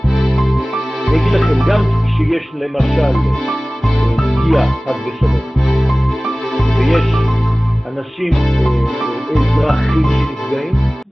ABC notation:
X:1
M:4/4
L:1/16
Q:"Swing 16ths" 1/4=87
K:Am
V:1 name="Upright piano"
z2 c'2 d'2 c'2 e' d' c'3 z3 | z2 c'2 d'2 c'2 e' d' c'3 z3 | z2 c'2 d'2 c'2 e' d' c'3 z3 | z2 c'2 d'2 c'2 e' d' c'3 z3 |]
V:2 name="String section"
[C,CEGA]3 [C,CEGA]12 z | [C,CDEA]3 [C,CDEA]3 [C,CDEA]2 [C,G,B,EA]2 [C,G,B,EA]2 [C,G,B,EA]2 [C,G,B,EA]2 | [C,CEGA]3 [C,CEGA]12 z | [C,CDEA]3 [C,CDEA]3 [C,CDEA]2 [C,G,B,EA]2 [C,G,B,EA]2 [C,G,B,EA]2 [C,G,B,EA]2 |]
V:3 name="Fretless electric bass" clef=bass
C,,4 z2 A,,,6- A,,, z3 | C,,4 z2 A,,,2 C,,4 z2 C,, z | C,,4 z2 A,,,6- A,,, z3 | C,,4 z2 A,,,2 C,,4 z2 C,, z |]